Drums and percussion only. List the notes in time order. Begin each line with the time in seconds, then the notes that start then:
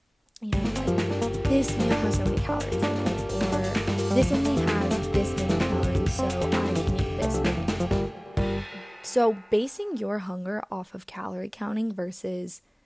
0.52 kick, ride, shaker
0.64 snare
0.76 ride, shaker
0.88 shaker
0.98 snare, clap, ride, shaker
1.10 snare
1.22 ride, shaker
1.34 low conga, shaker
1.45 kick, ride, shaker
1.68 ride, low conga, shaker
1.79 snare, shaker
1.90 snare, clap, ride, shaker
2.13 kick, ride, shaker
2.26 kick, shaker
2.37 kick, ride, shaker
2.60 ride, shaker
2.72 ride, shaker
2.83 snare, clap, ride, shaker
2.95 snare
3.06 snare, ride, shaker
3.18 low conga, shaker
3.29 open hi-hat, shaker
3.40 snare, ride
3.52 shaker
3.64 open hi-hat, shaker
3.75 snare, clap, ride, shaker
3.87 snare, ride
3.98 open hi-hat, shaker
4.11 shaker
4.22 kick, ride, shaker
4.33 snare
4.45 ride, shaker
4.57 shaker
4.68 snare, clap, ride, shaker
4.80 snare
4.91 snare, ride, shaker
5.02 low conga, shaker
5.14 kick, ride, shaker
5.36 ride, low conga, shaker
5.49 snare, shaker
5.61 snare, clap, ride, shaker
5.83 kick, ride, shaker
5.95 kick, shaker
6.06 kick, ride, shaker
6.30 ride, shaker
6.41 ride, shaker
6.52 snare, clap, ride, shaker
6.64 snare
6.75 ride, shaker
6.87 kick, low conga, shaker
6.98 kick, ride, shaker
7.22 shaker
7.34 shaker
7.44 snare, clap, ride, shaker
7.68 snare, ride, shaker
7.80 shaker
7.91 kick, snare
8.37 kick, crash